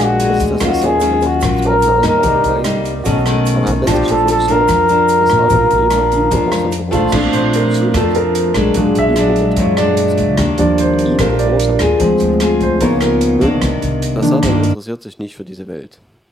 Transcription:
Already playing: A#1 A#2 G#3 D4 F#4 G#4 D5 F5
0.04 F#4
0.20 G#3 D4 F#4, closed hi-hat
0.40 D2, kick, closed hi-hat
0.60 D#2 D#3 F#3 C#4 F4 A#4 C#5, kick, cross-stick, closed hi-hat, shaker
0.65 F#4 F5
0.80 D#2, closed hi-hat, shaker
0.85 G#4
1.00 F#3 C#4 F4, closed hi-hat, shaker
1.21 closed hi-hat, shaker
1.26 F#4
1.41 A#1 A#2 F#3 C#4 F4, kick, cross-stick, closed hi-hat, shaker
1.62 closed hi-hat, shaker
1.67 A#4
1.82 closed hi-hat, shaker
2.02 D#2 G3 A#3 D#4, cross-stick, closed hi-hat, shaker
2.07 A#4
2.23 C2 C3 G4 A#4 D5, kick, closed hi-hat, shaker
2.29 D#5
2.44 C2, closed hi-hat, shaker
2.64 G3 A#3 D#4, cross-stick, closed hi-hat, shaker
2.85 closed hi-hat, shaker
3.04 B1 B2 D#3 A3 C#4 F#4 A4, kick, closed hi-hat, shaker
3.08 C#5 D#5
3.26 D#3 A3 C#4, cross-stick, closed hi-hat, shaker
3.46 closed hi-hat, shaker
3.66 B1, closed hi-hat, shaker
3.85 A#1 A#2 F3 A3 D4 F4 A5, kick, cross-stick, closed hi-hat, shaker
3.89 G4 C5 D5
4.07 A#1 A4, closed hi-hat, shaker
4.28 A4, closed hi-hat, shaker
4.48 F3 D4 A#4, closed hi-hat, shaker
4.68 F2, kick, cross-stick, closed hi-hat, shaker
4.88 F3 D4, closed hi-hat, shaker
5.08 closed hi-hat, shaker
5.30 A#1, cross-stick, closed hi-hat, shaker
5.50 A#1 A#2, kick, closed hi-hat, shaker
5.70 A#1, closed hi-hat, shaker
5.90 F3 D4, cross-stick, closed hi-hat, shaker
6.12 closed hi-hat, shaker
6.31 F2 F3 D4, kick, closed hi-hat, shaker
6.52 cross-stick, closed hi-hat, shaker
6.72 closed hi-hat, shaker
6.91 A#1 F3 A3 D4 F4 A4 C5 F5, kick, closed hi-hat, shaker
7.12 A#1 A#2 A3 C4 D4, kick, cross-stick, crash
7.32 A#1 C5, closed hi-hat
7.53 A#4, closed hi-hat
7.74 closed hi-hat
7.94 F2 F3 A3 D4 A4, kick, cross-stick, closed hi-hat
8.15 A#4, closed hi-hat
8.35 closed hi-hat
8.54 A#1 F#3 G#3 D4, cross-stick, closed hi-hat
8.74 A#1 A#2 F#3 G#3 D4, kick, closed hi-hat
8.95 A#1 E5, closed hi-hat
9.16 F#3 G#3 D4, cross-stick, closed hi-hat
9.20 D5
9.36 closed hi-hat
9.56 F#2 A#2 C#5, kick, closed hi-hat
9.77 F#3 G#3 D4 D5, cross-stick, closed hi-hat
9.97 closed hi-hat
10.18 C#2, closed hi-hat
10.37 D#2 D#3 A#3 D4 G4, kick, cross-stick, closed hi-hat
10.58 D#2 F3 G3 D4 D5, closed hi-hat
10.78 C5, closed hi-hat
10.99 closed hi-hat
11.18 A#1 A#2 A#3 D4 G4 A#4, kick, cross-stick, closed hi-hat
11.39 D5, closed hi-hat
11.59 closed hi-hat
11.79 D#2 C4 F4 G#4, cross-stick, closed hi-hat
11.99 D2 D3 F3 G#3 C4, kick, closed hi-hat
12.20 D2, closed hi-hat
12.40 C4 F4 G#4, cross-stick, closed hi-hat
12.61 C5, kick, closed hi-hat
12.81 C#2 C#3 F3 A#3 B3 D#4 F4 A#4 C#5, kick, closed hi-hat
13.00 B3 F4 A#4, cross-stick, closed hi-hat
13.21 closed hi-hat
13.41 C#2 D#3 A#3 D4, kick, closed hi-hat
13.61 C2 C3, kick, cross-stick, closed hi-hat
13.82 C2, closed hi-hat
14.02 closed hi-hat
14.21 D#3 A#3 D4, closed hi-hat
14.42 G2 D#3 A#3 D4, kick, cross-stick, closed hi-hat
14.63 closed hi-hat

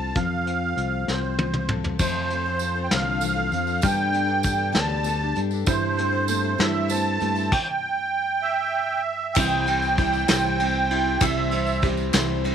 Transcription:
Already playing: C2 F3 C4 F4 A4 A5
0.15 F2 F3 F5, kick, closed hi-hat
0.46 C4, closed hi-hat
0.77 C2 F4, closed hi-hat
1.07 C2 C4 C5, snare
1.39 F4, high tom
1.54 mid tom
1.69 A4, mid tom
1.84 floor tom
1.99 F2 F3 A3 C4 F4 A4 C5, kick, crash, tambourine
2.30 A3 C4 F4 A4, closed hi-hat
2.46 C4 F4 A4
2.59 A4, closed hi-hat, tambourine
2.75 C4 F4 A4
2.84 G5
2.91 C2 D3 F3 A3 C4 F4 A4 F5, snare, closed hi-hat
3.21 E3 A3 C4 F4 A4, closed hi-hat, tambourine
3.36 C4 F4 A4
3.52 F2 F3, closed hi-hat, tambourine
3.67 C4 F4 A4, tambourine
3.81 G2 G3 B3 D4 G4 A4 G5, kick, closed hi-hat, tambourine
3.85 D4 A4
4.12 B3 D4 G4 A4, closed hi-hat
4.27 D4 G4 A4
4.43 A4, kick, closed hi-hat, tambourine
4.58 D4 G4 A4
4.72 D2 G3 B3 D4 G4 A4 A5, snare, closed hi-hat
5.03 B3 D4 G4 A4, closed hi-hat, tambourine
5.19 D4 G4 A4
5.36 G2 D4, closed hi-hat, tambourine
5.51 D4 G4 A4, tambourine
5.66 G1 G2 G3 A3 C4 E4 G4 A4 C5, kick, closed hi-hat, tambourine
5.97 A3 C4 E4 A4, closed hi-hat
6.12 C4 E4 A4
6.28 A3 A4, closed hi-hat, tambourine
6.43 C4 E4 A4
6.58 G2 G3 A3 C4 E4 A4 E5, snare, closed hi-hat
6.88 A3 C4 E4 A4 A5, closed hi-hat, tambourine
7.04 C4 E4 A4
7.20 G2 A3 E4, closed hi-hat, tambourine
7.35 C4 E4 A4, tambourine
7.51 G5, kick, crash
8.42 E5
9.35 C2 C3 E3 G3 C4 E4 C5 G5, kick, clap, crash, tambourine
9.66 G3 C4 E4 C5, ride, tambourine
9.82 tambourine
9.97 G3 C4 E4 C5, kick, ride, tambourine
10.13 clap, tambourine
10.28 C2 C3 E3 G3 C4 E4 C5 G5, snare, clap, ride, tambourine
10.60 G3 C4 E4 C5, clap, ride
10.91 G3 C4 E4 C5, ride
11.21 C2 C3 E3 G3 C4 E4 C5 E5, kick, clap, ride, tambourine
11.51 G3 C4 E4 C5, ride, tambourine
11.66 tambourine
11.82 G3 C4 E4 G4 C5, kick, ride, tambourine
11.97 clap, tambourine
12.13 C2 C3 E3 G3 C4 E4 C5, snare, clap, ride, tambourine
12.44 G3 C4 E4 C5, clap, ride

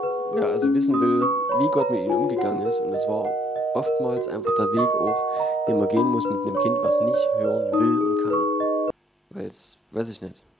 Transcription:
Already playing: G#4 F#5 C#6
0.03 B4
0.33 G#4
0.62 C#4
0.91 F#4 D#6
1.20 B4 C#6
1.49 C#5 B5
1.77 B4 A#5
2.07 F4 G#5
2.37 F#4 F#5
2.65 A#4
2.94 D#5
3.25 F#5
3.56 D#5
3.86 A#4
4.17 F#4
4.45 A#4 D#6
4.77 D#5 C#6
5.07 F#5
5.36 D#5 A#5
5.67 A#4
5.96 D4 B5
6.25 B4
6.55 C#5 C#6
6.84 D5
7.14 C#5
7.44 B4
7.72 D#4 D#6
8.01 G#4
8.30 B4 C#6
8.60 D#5

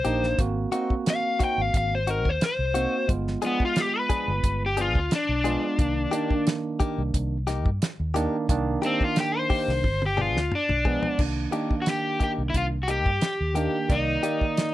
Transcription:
Already playing: C5
0.05 A#1 A#3 D4 D#4 G4, closed hi-hat
0.23 snare
0.38 G#1 A#3 C4 F#4, kick, closed hi-hat
0.72 A#3 C4 D#4 F#4, closed hi-hat
0.90 kick
1.06 F5, snare, closed hi-hat
1.39 C4 D#4 F#4, kick, closed hi-hat
1.44 G5
1.58 G#1 F5
1.74 G#1 F5, kick, closed hi-hat
1.95 C5
2.07 C4 D#4 F#4 A#4, closed hi-hat
2.25 D#2 C5, kick
2.41 snare, closed hi-hat
2.45 C5
2.59 C2
2.74 A#3 C4 D#4 F#4, closed hi-hat
3.08 G1 G#3 B3 F4, kick, closed hi-hat
3.28 snare
3.42 F3 G#3 B3 D4 F4 G#4, closed hi-hat
3.46 B3
3.60 kick
3.65 F4
3.76 snare, closed hi-hat
3.80 G4
3.99 B4
4.09 F3 B3 D4 G#4, kick, closed hi-hat
4.28 G1
4.44 G1, kick, closed hi-hat
4.66 G4
4.77 F3 B3 D4 G#4, closed hi-hat
4.81 F4
4.95 D2, kick
5.11 D4, snare, closed hi-hat
5.29 B1
5.44 F3 G#3 B3 D4 F4 G#4, closed hi-hat
5.78 C2 D#3 A#3 D4, kick, closed hi-hat
6.11 D#3 A#3 D4 D#4 G4, closed hi-hat
6.31 kick
6.47 snare, closed hi-hat
6.80 A#3 D#4 G4, kick, closed hi-hat
6.98 C2
7.14 C2, kick, closed hi-hat
7.47 A#3 D#4 G4, snare, closed hi-hat
7.66 G2, kick
7.82 snare, closed hi-hat
8.00 D#2
8.14 D#3 A#3 D4 D#4 G4, closed hi-hat
8.49 C2 D#3 A#3 D4, kick, closed hi-hat
8.82 D#3 A#3 D4 D#4 G4, closed hi-hat
8.86 C4
9.01 F4, kick
9.16 snare, closed hi-hat
9.20 G4
9.38 C5
9.50 A#3 D#4 G4, kick, open hi-hat
9.68 C2, snare
9.84 G1, kick, high tom
10.02 high tom
10.06 G4
10.17 F3 B3 D4 G#4, mid tom
10.21 F4
10.36 D2, snare
10.52 D4, mid tom
10.69 B1, mid tom
10.85 F3 G#3 B3 D4 G#4, kick
11.03 floor tom
11.18 C2 D#3 A#3 D4, kick, crash
11.51 D#3 A#3 D4 D#4 G4, closed hi-hat
11.71 kick
11.82 F#4
11.86 G4, snare, closed hi-hat
12.20 A#3 D#4 G4, kick, closed hi-hat
12.38 C2
12.50 E4
12.54 C2 F4, kick, closed hi-hat
12.83 F#4
12.88 A#3 D#4 G4, closed hi-hat
13.06 G2, kick
13.21 snare, closed hi-hat
13.41 D#2
13.54 D#3 A#3 D4 D#4 G4, closed hi-hat
13.88 C2 D#3 A#3 D#4 D5, kick, closed hi-hat
14.22 D#3 A#3 D#4 G4 D5, closed hi-hat
14.41 kick
14.57 snare, closed hi-hat

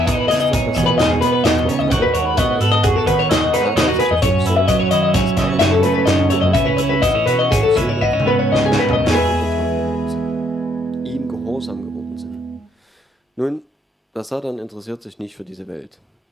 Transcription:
Already playing: E2 G#4
0.06 E3 D#4 D#5, kick, closed hi-hat
0.17 B4
0.28 C#3 G#4 D#5, snare, closed hi-hat
0.40 D#5
0.52 B1 D#4 C#5, kick, closed hi-hat
0.75 B2 E3 G#4 D#5, kick, closed hi-hat
0.86 B4
0.98 E2 D#4 D#5, snare, closed hi-hat
1.09 G#4
1.21 B3 B4, closed hi-hat
1.32 B4
1.43 E2 B2 D#5, snare, closed hi-hat
1.68 C#3 C#5, closed hi-hat
1.79 D2 D#5
1.90 D#2 D#3 F#4 F#5, kick, closed hi-hat
2.02 B4
2.14 D#2 F#4 C#5, closed hi-hat
2.25 B4
2.37 B3 F#4 D#5, kick, closed hi-hat
2.60 G#2 A4 B4, closed hi-hat
2.72 D#5
2.83 F#2 F#4 G#4, kick, closed hi-hat
2.96 A4
3.06 D#3 F#4 B4, kick, closed hi-hat
3.19 C#5
3.29 D#2 E4 D#5, snare, closed hi-hat
3.40 F#4
3.53 D#4 B4, snare, closed hi-hat
3.65 C#5
3.75 D#2 D#3 E4 D#5, snare, closed hi-hat
3.88 F#4
3.99 G#4 B4, closed hi-hat
4.10 E2 D#5
4.22 F#2 C#4 C#5, kick, closed hi-hat
4.45 F#2 E4 B4, closed hi-hat
4.57 E5
4.68 F#3 B3 D#5, kick, closed hi-hat
4.79 C#4 C#5
4.91 D#3 E4 D#5, closed hi-hat
5.03 D#5
5.14 C#2 C#4 C#5, kick, snare, closed hi-hat
5.37 C#3 F#3 E4 D#5, kick, snare, closed hi-hat
5.48 C#5
5.59 F#2 C#4 E5, snare, closed hi-hat
5.71 A4
5.83 A3 B4, closed hi-hat
5.94 B4
6.06 F#2 C#4 D#5, snare, closed hi-hat
6.30 E4 C#5, closed hi-hat
6.41 F#2 D#5
6.53 C#2 C#3 B3 E5, kick, closed hi-hat
6.65 C#4 B4
6.77 C#2 E4 C#5, closed hi-hat
6.89 B4
7.02 E3 B3 D#5, kick, closed hi-hat
7.15 C#4
7.26 B2 F#4 B4, closed hi-hat
7.39 D#5
7.51 G#1 C#4 G#4, kick, closed hi-hat
7.63 A4
7.76 G#2 C#3 E4 B4, kick, closed hi-hat
7.89 C#5
8.01 C#2 B3 D#5, kick
8.13 C#4
8.20 high tom
8.26 B3 B4
8.39 C#5
8.52 C#2 C#3 D#5, snare
8.66 G#4
8.72 snare
8.79 D#3 B4
8.89 floor tom
8.93 C#2 D#5
9.05 E2, snare, open hi-hat
9.09 E3 G#4
9.14 G#3 B4
9.18 E5
9.24 G#4

